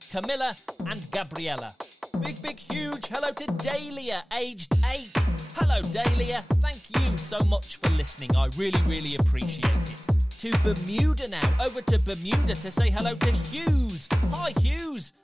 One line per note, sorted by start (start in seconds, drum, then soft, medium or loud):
0.01 open hi-hat medium
0.01 tambourine medium
0.12 closed hi-hat medium
0.12 tambourine soft
0.24 kick loud
0.24 closed hi-hat medium
0.24 tambourine soft
0.35 closed hi-hat soft
0.35 tambourine soft
0.46 open hi-hat loud
0.46 tambourine medium
0.57 closed hi-hat medium
0.57 tambourine soft
0.68 kick loud
0.68 closed hi-hat medium
0.68 tambourine soft
0.80 closed hi-hat soft
0.80 mid tom medium
0.80 tambourine soft
0.91 open hi-hat medium
0.91 tambourine medium
1.02 closed hi-hat medium
1.02 tambourine soft
1.13 kick loud
1.13 closed hi-hat medium
1.13 tambourine soft
1.24 closed hi-hat soft
1.24 tambourine soft
1.36 kick loud
1.36 open hi-hat loud
1.36 tambourine medium
1.47 closed hi-hat medium
1.47 tambourine soft
1.58 kick loud
1.58 closed hi-hat medium
1.58 tambourine soft
1.69 closed hi-hat soft
1.69 tambourine soft
1.80 kick loud
1.80 open hi-hat medium
1.80 tambourine medium
1.92 closed hi-hat medium
1.92 tambourine soft
2.03 kick loud
2.03 closed hi-hat medium
2.03 tambourine soft
2.14 closed hi-hat soft
2.14 mid tom medium
2.14 tambourine soft
2.25 kick loud
2.25 open hi-hat loud
2.25 tambourine medium
2.36 closed hi-hat medium
2.36 tambourine soft
2.47 kick loud
2.47 closed hi-hat medium
2.47 tambourine soft
2.59 closed hi-hat soft
2.59 tambourine soft
2.70 kick loud
2.70 open hi-hat medium
2.70 mid tom medium
2.70 tambourine medium
2.81 closed hi-hat medium
2.81 tambourine soft
2.92 kick loud
2.92 closed hi-hat medium
2.92 tambourine soft
3.03 kick medium
3.03 closed hi-hat soft
3.03 tambourine soft
3.15 kick loud
3.15 open hi-hat loud
3.15 tambourine medium
3.26 kick loud
3.26 closed hi-hat medium
3.26 tambourine soft
3.37 kick loud
3.37 closed hi-hat medium
3.37 tambourine soft
3.48 kick medium
3.48 closed hi-hat soft
3.48 mid tom medium
3.48 tambourine soft
3.59 kick loud
3.59 open hi-hat medium
3.59 tambourine medium
3.71 kick medium
3.71 closed hi-hat medium
3.71 tambourine soft
4.71 kick loud
4.71 closed hi-hat medium
4.71 tambourine soft
4.71 crash loud
4.83 closed hi-hat soft
4.83 tambourine soft
4.94 open hi-hat loud
4.94 tambourine medium
5.05 closed hi-hat medium
5.05 tambourine soft
5.16 kick loud
5.16 clap loud
5.16 closed hi-hat medium
5.16 tambourine soft
5.27 closed hi-hat soft
5.27 mid tom medium
5.27 tambourine soft
5.39 open hi-hat medium
5.39 tambourine medium
5.50 closed hi-hat medium
5.50 tambourine soft
5.61 kick loud
5.61 closed hi-hat medium
5.61 tambourine soft
5.72 closed hi-hat soft
5.72 tambourine soft
5.83 open hi-hat loud
5.83 mid tom medium
5.83 tambourine medium
5.95 closed hi-hat medium
5.95 tambourine soft
6.06 kick loud
6.06 clap loud
6.06 closed hi-hat medium
6.06 tambourine soft
6.17 closed hi-hat soft
6.17 mid tom medium
6.17 tambourine soft
6.28 open hi-hat medium
6.28 tambourine medium
6.39 closed hi-hat medium
6.39 tambourine soft
6.51 kick loud
6.51 closed hi-hat medium
6.51 tambourine soft
6.62 closed hi-hat soft
6.62 tambourine soft
6.73 open hi-hat loud
6.73 tambourine medium
6.84 closed hi-hat medium
6.84 tambourine soft
6.95 kick loud
6.95 clap loud
6.95 closed hi-hat medium
6.95 tambourine soft
7.06 closed hi-hat soft
7.06 mid tom medium
7.06 tambourine soft
7.18 open hi-hat loud
7.18 tambourine medium
7.29 closed hi-hat medium
7.29 tambourine soft
7.40 kick loud
7.40 closed hi-hat medium
7.40 tambourine soft
7.51 closed hi-hat soft
7.51 tambourine soft
7.62 open hi-hat loud
7.62 tambourine medium
7.74 closed hi-hat medium
7.74 tambourine soft
7.85 kick loud
7.85 clap loud
7.85 closed hi-hat medium
7.85 tambourine soft
7.96 closed hi-hat soft
7.96 tambourine soft
8.07 open hi-hat medium
8.07 tambourine medium
8.18 closed hi-hat medium
8.18 tambourine soft
8.30 kick loud
8.30 closed hi-hat medium
8.30 tambourine soft
8.41 closed hi-hat soft
8.41 tambourine soft
8.52 open hi-hat loud
8.52 tambourine medium
8.63 closed hi-hat medium
8.63 tambourine soft
8.74 kick loud
8.74 clap loud
8.74 closed hi-hat medium
8.74 tambourine soft
8.86 closed hi-hat soft
8.86 mid tom medium
8.86 tambourine soft
8.97 open hi-hat loud
8.97 tambourine medium
9.08 closed hi-hat medium
9.08 tambourine soft
9.19 kick loud
9.19 closed hi-hat medium
9.19 tambourine soft
9.30 closed hi-hat soft
9.30 tambourine soft
9.42 open hi-hat loud
9.42 mid tom medium
9.42 tambourine medium
9.53 closed hi-hat medium
9.53 tambourine soft
9.64 kick loud
9.64 clap loud
9.64 closed hi-hat medium
9.64 tambourine soft
9.75 closed hi-hat soft
9.75 mid tom medium
9.75 tambourine soft
9.86 open hi-hat loud
9.86 tambourine medium
9.97 closed hi-hat medium
9.97 tambourine soft
10.09 kick loud
10.09 closed hi-hat medium
10.09 tambourine soft
10.20 closed hi-hat soft
10.20 tambourine soft
10.31 open hi-hat loud
10.31 tambourine medium
10.42 closed hi-hat soft
10.42 tambourine soft
10.53 kick loud
10.53 clap loud
10.53 closed hi-hat medium
10.53 tambourine soft
10.65 closed hi-hat soft
10.65 mid tom medium
10.65 tambourine soft
10.76 open hi-hat loud
10.76 tambourine medium
10.87 closed hi-hat medium
10.87 tambourine soft
10.98 kick loud
10.98 closed hi-hat medium
10.98 tambourine soft
11.10 closed hi-hat soft
11.10 tambourine soft
11.21 open hi-hat loud
11.21 tambourine medium
11.32 closed hi-hat medium
11.32 tambourine soft
11.43 kick loud
11.43 clap loud
11.43 closed hi-hat medium
11.43 tambourine soft
11.54 closed hi-hat soft
11.54 tambourine soft
11.65 open hi-hat loud
11.65 tambourine medium
11.77 closed hi-hat soft
11.77 tambourine soft
11.88 kick loud
11.88 closed hi-hat medium
11.88 ride medium
11.88 tambourine soft
11.99 closed hi-hat soft
11.99 tambourine soft
12.10 open hi-hat loud
12.10 ride medium
12.10 tambourine medium
12.21 closed hi-hat medium
12.21 tambourine soft
12.33 kick loud
12.33 clap loud
12.33 closed hi-hat medium
12.33 ride medium
12.33 tambourine soft
12.44 closed hi-hat soft
12.44 mid tom medium
12.44 tambourine soft
12.55 open hi-hat loud
12.55 ride medium
12.55 tambourine medium
12.66 closed hi-hat soft
12.66 tambourine soft
12.77 kick loud
12.77 closed hi-hat medium
12.77 ride medium
12.77 tambourine soft
12.89 closed hi-hat soft
12.89 tambourine soft
13.00 open hi-hat loud
13.00 mid tom medium
13.00 ride medium
13.00 tambourine medium
13.11 closed hi-hat medium
13.11 tambourine soft
13.22 kick loud
13.22 clap loud
13.22 closed hi-hat medium
13.22 ride medium
13.22 tambourine soft
13.33 closed hi-hat soft
13.33 mid tom medium
13.33 tambourine soft
13.45 open hi-hat medium
13.45 ride medium
13.45 tambourine medium
13.56 closed hi-hat soft
13.56 tambourine soft
13.67 kick loud
13.67 closed hi-hat medium
13.67 ride medium
13.67 tambourine soft
13.78 closed hi-hat soft
13.78 tambourine soft
13.89 open hi-hat loud
13.89 ride medium
13.89 tambourine medium
14.01 closed hi-hat medium
14.01 tambourine soft
14.12 kick loud
14.12 clap loud
14.12 closed hi-hat medium
14.12 ride medium
14.12 tambourine soft
14.23 closed hi-hat soft
14.23 mid tom medium
14.23 tambourine soft
14.34 open hi-hat medium
14.34 ride medium
14.34 tambourine medium
14.45 closed hi-hat medium
14.45 tambourine soft
14.56 kick loud
14.56 closed hi-hat medium
14.56 ride medium
14.56 tambourine soft
14.68 closed hi-hat soft
14.68 tambourine soft
14.79 open hi-hat loud
14.79 ride medium
14.79 tambourine medium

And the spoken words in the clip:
Camilla and Gabriella. Big, big, huge hello to Dahlia, aged 8. Hello, Dahlia. Thank you so much for listening. I really, really appreciate it. To Bermuda now. Over to Bermuda to say hello to Hughes. Hi, Hughes.